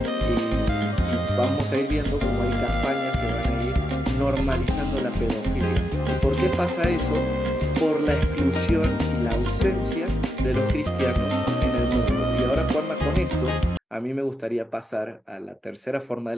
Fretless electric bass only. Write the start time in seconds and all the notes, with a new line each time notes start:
0.20 G#1
0.51 G#1
0.68 G#2
0.98 F2
1.29 G2
1.59 G#2
1.90 G#1
2.05 F#1
2.21 G1
2.67 G#1
3.14 A#1
3.45 C2
3.75 D2
4.06 A#1
4.37 E1
4.68 F1
5.14 F1
5.45 F1
5.60 F2
5.92 D2
6.23 D#2
6.52 F2
6.84 C2
7.00 B1
7.15 C2
7.61 D2
8.07 D#2
8.38 F2
8.68 G2
9.00 D#2
9.31 G1
9.62 G#1
10.08 G#1
10.38 G#1
10.54 G#2
10.85 F2
11.16 G2
11.47 B2
11.77 B1
11.93 A1
12.08 A#1
12.55 C2
13.00 D2
13.32 D#2
13.63 F2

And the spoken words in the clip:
y, vamos a ir viendo cómo hay campañas que van a ir normalizando la pedofilia. ¿Y por qué pasa eso? Por la exclusión y la ausencia de los cristianos en el mundo. Y ahora, Juanma, con esto a mí me gustaría pasar a la tercera forma de